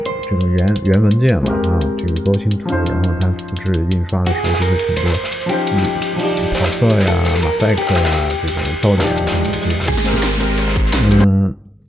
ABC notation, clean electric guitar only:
X:1
M:4/4
L:1/8
Q:"Swing 16ths" 1/4=171
K:Ab
V:1 name="Clean electric guitar"
c6- c z | z8 | z8 | A2 B2 c3 G- |
G6- G z | =A2 B A G4- | G6 z2 | A2 B B c3 G |]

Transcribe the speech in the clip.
这种原原文件吧，啊，这个高清图，然后它复制印刷的时候就会很多一跑色呀、马赛克呀、这种噪点啊等等这些问题。嗯。